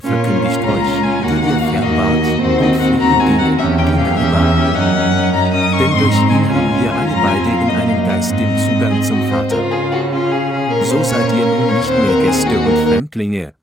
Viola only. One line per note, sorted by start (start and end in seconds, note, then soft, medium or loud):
0.04 0.24 C#4 soft
0.25 0.44 C#4 soft
0.45 0.64 C#4 soft
0.65 0.83 C#4 soft
0.84 1.04 C#4 soft
1.05 1.23 C#4 soft
1.24 1.42 A#3 soft
1.43 1.62 A#3 soft
1.62 1.82 A#3 soft
1.83 2.02 A#3 soft
2.03 2.21 A#3 soft
2.21 2.41 A#3 soft
2.42 2.61 C4 soft
2.61 2.80 C4 soft
2.81 3.00 C4 soft
3.01 3.20 C4 soft
3.21 3.40 C4 soft
3.40 3.59 C4 soft
3.60 3.78 C#4 soft
3.79 3.98 C#4 soft
3.98 4.17 C#4 soft
4.17 4.36 C#4 soft
4.37 4.56 C#4 soft
4.57 4.75 C#4 soft
4.76 4.95 C#4 soft
4.95 5.14 C#4 soft
5.15 5.33 C#4 soft
5.34 5.53 C#4 soft
5.54 5.72 C#4 soft
5.73 5.91 C#4 soft
5.93 6.11 C4 soft
6.13 6.31 C4 soft
6.31 6.50 C4 soft
6.50 6.69 C#4 soft
6.71 6.88 C#4 soft
6.89 7.08 C#4 soft
7.09 7.41 C#4 soft
7.39 7.70 C4 soft
7.68 8.30 A#3 soft
8.29 9.32 C4 soft
9.52 10.08 F4 soft
10.12 11.85 C#4 soft
11.89 12.45 C4 soft
12.46 13.00 A#3 soft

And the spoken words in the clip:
verkündigt euch, die ihr fern wart, und Frieden denen, die nahe waren. Denn durch ihn haben wir alle beide in einem Geist dem Zugang zum Vater. So seid ihr nun nicht mehr Gäste und Fremdlinge,